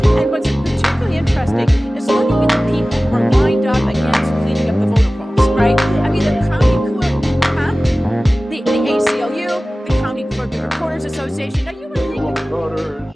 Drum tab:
HH |x-xxx-x-x-x-x-x-|x-xxx-x-x-x-x-x-|x-xxx-x-x-x-x-x-|x-xxx-x-x-x-x-x-|
CP |----x-------x---|----x-------x---|----x-------x---|----x-------x---|
BD |o-----o-o-------|o-------o-o-----|o-----o-o-------|o-------o-o-----|